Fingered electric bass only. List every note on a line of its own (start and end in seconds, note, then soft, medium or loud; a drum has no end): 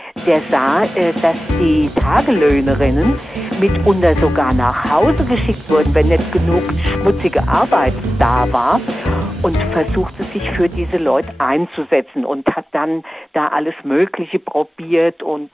1.50 1.78 E1 medium
2.02 2.15 B1 medium
2.50 muted fingered electric bass stroke soft
2.68 2.82 G1 medium
2.84 3.12 B1 medium
3.69 3.82 E2 loud
4.02 4.16 D#1 medium
4.18 4.33 E1 loud
4.51 4.67 G1 medium
4.85 muted fingered electric bass stroke soft
5.03 5.16 A1 medium
5.37 5.50 B1 medium
5.86 6.14 D2 loud
6.37 6.50 E2 loud
6.71 6.84 D#1 medium
6.86 7.15 E1 loud
7.37 7.51 B1 medium
7.87 muted fingered electric bass stroke medium
8.05 8.18 G1 medium
8.21 8.49 B1 medium
9.06 9.19 E2 medium
9.39 9.52 F1 medium
9.54 9.70 F#1 loud
9.88 10.03 A1 loud
10.23 muted fingered electric bass stroke soft
10.40 10.53 B1 medium
10.74 10.87 C#2 medium
11.23 11.51 E2 medium
11.74 11.87 F#2 loud
12.07 12.17 F1 medium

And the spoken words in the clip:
der sah, äh, dass die Tagelöhnerinnen mitunter sogar nach Hause geschickt wurden, wenn nicht genug schmutzige Arbeit da war und versuchte sich für diese Leute einzusetzen und hat dann da alles Mögliche probiert und